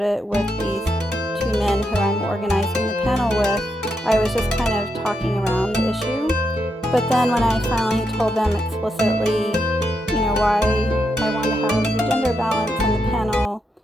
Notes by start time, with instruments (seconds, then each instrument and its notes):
0.32 upright bass A1, nylon-string guitar A3, bouzouki G#4
0.48 bouzouki A4
0.58 nylon-string guitar E4 A4 C5, bouzouki C5
0.85 upright bass E2, nylon-string guitar E3, bouzouki A4
1.00 bouzouki B4
1.12 nylon-string guitar E4 A4 C5, bouzouki C5
1.40 upright bass C2, nylon-string guitar C4, bouzouki C5
1.53 bouzouki B4
1.67 nylon-string guitar G4 C5 E5, bouzouki A4
1.82 bouzouki G#4
1.94 upright bass G2, nylon-string guitar G3, bouzouki A4
2.22 nylon-string guitar G4 C5 E5
2.49 upright bass F2, nylon-string guitar F3, bouzouki G#4
2.63 bouzouki A4
2.75 nylon-string guitar F4 A4 C5, bouzouki C5
3.03 upright bass C2, nylon-string guitar C3
3.16 bouzouki A4
3.29 nylon-string guitar F4 A4 C5, bouzouki B4
3.44 bouzouki C5
3.57 upright bass E2, nylon-string guitar E3, bouzouki B4
3.83 nylon-string guitar E4 G#4 B4, bouzouki A4
3.87 bouzouki A4 B4
3.97 bouzouki B4
4.12 upright bass G#1, nylon-string guitar B2, bouzouki E5
4.25 bouzouki D5
4.38 upright bass E1, nylon-string guitar E4 G#4 B4, bouzouki D5
4.51 bouzouki E5
4.58 bouzouki D5
4.66 upright bass E2, nylon-string guitar B2, bouzouki E5
4.95 nylon-string guitar E4 G#4 B4
5.06 bouzouki D5
5.21 upright bass B1, nylon-string guitar B2
5.47 nylon-string guitar E4 G#4 B4, bouzouki F5
5.74 upright bass A1, nylon-string guitar A3, bouzouki E5
6.01 nylon-string guitar A4 B4 C5, bouzouki D5
6.29 upright bass E2, nylon-string guitar E3, bouzouki C5
6.56 nylon-string guitar A4 B4 C5
6.83 upright bass E1, nylon-string guitar E3, bouzouki G#4
6.97 bouzouki A4
7.10 nylon-string guitar E4 G#4 B4, bouzouki C5
7.37 upright bass G#1, nylon-string guitar B2, bouzouki A4
7.50 bouzouki B4
7.64 nylon-string guitar E4 G#4 B4, bouzouki C5
7.77 bouzouki B4
7.91 upright bass A1, nylon-string guitar A3, bouzouki A4
7.98 bouzouki A4
8.07 bouzouki A4
8.13 bouzouki A4
8.17 nylon-string guitar E4 A4 C5, bouzouki A4
8.28 bouzouki A4
8.36 bouzouki A4
8.44 upright bass E2, nylon-string guitar E3, bouzouki A4
8.51 bouzouki A4
8.59 bouzouki A4
8.72 nylon-string guitar E4 A4 C5
8.99 upright bass A1, nylon-string guitar A3, bouzouki E5
9.26 nylon-string guitar E4 A4 C5, bouzouki D5
9.53 upright bass E2, nylon-string guitar E3, bouzouki C5
9.81 nylon-string guitar E4 A4 C5, bouzouki B4
10.07 upright bass F1, nylon-string guitar F3, bouzouki A4
10.35 nylon-string guitar F4 A4 C5, bouzouki B4
10.62 upright bass C#2, nylon-string guitar C3, bouzouki C5
10.90 nylon-string guitar F4 A4 C5
11.16 upright bass D2, nylon-string guitar D3, bouzouki B4
11.43 nylon-string guitar D4 F4 A4, bouzouki C5
11.69 upright bass A1, nylon-string guitar A3, bouzouki D5
11.85 bouzouki E5
11.99 nylon-string guitar D4 F4 A4, bouzouki F5
12.11 bouzouki F5
12.25 upright bass E2, nylon-string guitar E3, bouzouki E5
12.51 nylon-string guitar B3 E4 G#4, bouzouki D5
12.67 bouzouki C5
12.79 upright bass G#1, nylon-string guitar B2, bouzouki A4
13.06 upright bass B1, nylon-string guitar B3 E4 G#4
13.33 upright bass C2, nylon-string guitar C3, bouzouki B4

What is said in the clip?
it with these two men who I'm organizing the panel with, I was just kind of talking around the issue. But then when I finally told them explicitly, you know, why I wanted to have a gender balance on the panel,